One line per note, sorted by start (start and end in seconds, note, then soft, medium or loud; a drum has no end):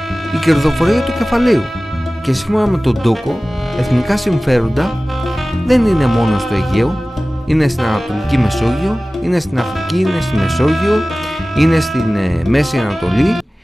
0.00 2.93 E4 loud
0.10 0.46 G2 medium
0.25 0.43 E4 medium
0.54 0.68 C2 medium
0.54 0.74 C#4 medium
0.70 0.81 C3 medium
0.84 1.59 E2 medium
0.84 1.45 C#4 medium
1.16 1.34 E4 medium
1.45 1.64 C#4 medium
1.75 1.88 G2 medium
1.92 2.17 E2 medium
2.06 2.24 E4 medium
2.34 2.48 G2 medium
2.52 muted fingered electric bass stroke soft
2.65 2.90 C2 medium
2.65 2.84 E4 medium
2.96 3.05 C4 medium
2.96 3.14 C#4 medium
3.15 3.20 A#3 medium
3.25 3.45 C#4 medium
3.25 muted fingered electric bass stroke soft
3.29 4.74 G#3 medium
3.42 3.53 A#1 medium
3.55 4.44 F1 loud
3.73 3.81 F4 medium
3.86 4.04 D#4 medium
4.32 4.51 F4 medium
4.63 4.74 C2 medium
4.76 4.92 C4 loud
4.76 4.95 D#4 medium
4.92 5.29 C2 loud
5.08 5.23 C4 medium
5.23 5.37 C4 loud
5.23 5.42 F4 medium
5.36 5.50 F1 loud
5.36 5.51 D#4 loud
5.52 5.64 F2 loud
5.52 5.72 D#4 medium
5.66 6.42 G#1 medium
5.66 7.44 C4 loud
6.14 6.22 F4 medium
6.28 6.46 D#4 medium
6.56 6.70 C2 medium
6.73 6.98 A#1 medium
6.73 6.92 F4 medium
7.16 7.31 C2 medium
7.16 7.36 D#4 medium
7.33 muted fingered electric bass stroke soft
7.47 7.72 F1 medium
7.64 7.82 F4 medium
7.78 7.97 C4 loud
7.94 8.08 A#3 loud
7.94 8.13 D#4 medium
8.08 9.25 G3 medium
8.08 muted fingered electric bass stroke soft
8.24 8.35 D#2 medium
8.37 9.26 C2 medium
8.54 8.62 F4 medium
8.67 8.86 E4 medium
9.14 9.33 F4 medium
9.45 9.56 G2 medium
9.57 9.73 C4 loud
9.57 9.77 E4 medium
9.75 10.11 G2 loud
9.75 9.89 E4 loud
10.05 10.33 D#4 loud
10.05 10.23 F4 medium
10.19 10.33 C2 loud
10.35 10.46 C3 medium
10.35 10.54 E4 medium
10.35 10.64 E4 loud
10.49 11.24 E2 medium
10.67 11.07 E4 loud
10.95 11.04 F4 medium
11.10 11.28 E3 medium
11.10 11.40 D#4 loud
11.39 11.53 G2 loud
11.39 12.29 E4 loud
11.56 11.81 E2 medium
11.56 11.75 E4 medium
12.00 12.13 G2 medium
12.00 12.18 E4 medium
12.17 muted fingered electric bass stroke soft
12.30 12.54 C2 loud
12.46 12.64 F4 medium
12.60 12.75 C4 medium
12.76 12.83 D#4 medium
12.76 12.94 E4 medium
12.90 13.40 F4 loud
12.90 muted fingered electric bass stroke soft
13.06 13.17 A#1 medium
13.19 13.40 F2 medium
13.35 13.40 F4 medium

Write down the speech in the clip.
η κερδοφορία του κεφαλαίου. Και σύμφωνα με τον Τόκο, εθνικά συμφέροντα δεν είναι μόνο στο Αιγαίο, είναι στην Ανατολική Μεσόγειο, είναι στην Αφρική, είναι στη Μεσόγειο, είναι στην ε, Μέση Ανατολή,